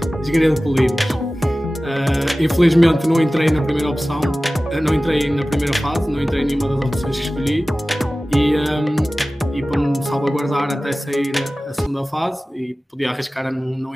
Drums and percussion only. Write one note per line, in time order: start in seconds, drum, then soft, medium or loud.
0.02 kick medium
0.02 closed hi-hat medium
0.34 closed hi-hat medium
0.56 closed hi-hat medium
0.77 kick loud
0.77 closed hi-hat medium
0.89 closed hi-hat medium
0.99 clap loud
1.10 kick medium
1.10 closed hi-hat medium
1.42 kick loud
1.42 closed hi-hat medium
1.75 closed hi-hat medium
1.96 cross-stick medium
2.07 kick loud
2.07 closed hi-hat medium
2.14 closed hi-hat medium
2.21 closed hi-hat medium
2.29 clap loud
2.29 closed hi-hat medium
2.50 kick loud
2.50 closed hi-hat medium
2.83 kick medium
3.04 closed hi-hat medium
3.15 closed hi-hat medium
3.37 cross-stick medium
3.47 kick loud
3.47 closed hi-hat medium
3.69 cross-stick medium
3.79 closed hi-hat medium
4.02 closed hi-hat medium
4.22 kick loud
4.22 closed hi-hat medium
4.34 closed hi-hat medium
4.45 clap loud
4.55 kick medium
4.55 closed hi-hat medium
4.88 kick loud
4.88 closed hi-hat medium
5.21 closed hi-hat medium
5.42 cross-stick medium
5.52 kick loud
5.52 closed hi-hat medium
5.60 closed hi-hat medium
5.67 closed hi-hat medium
5.74 clap loud
5.74 closed hi-hat medium
5.95 kick loud
5.95 closed hi-hat medium
6.28 kick loud
6.49 closed hi-hat medium
6.60 closed hi-hat medium
6.82 cross-stick medium
6.93 kick loud
6.93 closed hi-hat medium
7.25 closed hi-hat medium
7.47 closed hi-hat medium
7.68 kick loud
7.68 closed hi-hat medium
7.79 closed hi-hat medium
7.90 clap loud
8.01 kick loud
8.01 closed hi-hat medium
8.33 kick loud
8.33 closed hi-hat medium
8.66 closed hi-hat medium
8.87 cross-stick medium
8.98 kick loud
8.98 closed hi-hat medium
9.05 closed hi-hat medium
9.12 closed hi-hat medium
9.19 clap loud
9.19 closed hi-hat medium
9.40 kick loud
9.40 closed hi-hat medium
9.73 kick loud
9.95 closed hi-hat medium
10.06 closed hi-hat medium
10.27 cross-stick medium
10.39 closed hi-hat medium
10.60 cross-stick medium
10.70 closed hi-hat medium
10.92 closed hi-hat medium
11.13 closed hi-hat medium
11.25 closed hi-hat medium
11.35 clap loud
11.46 closed hi-hat medium
11.78 kick loud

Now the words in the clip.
Engenharia de Polímeros. Uh, infelizmente não entrei na primeira opção, uh, não entrei na primeira fase, não entrei em nenhuma das opções que escolhi, e, um, e para me salvaguardar até sair a, segunda fase, e podia arriscar a não, não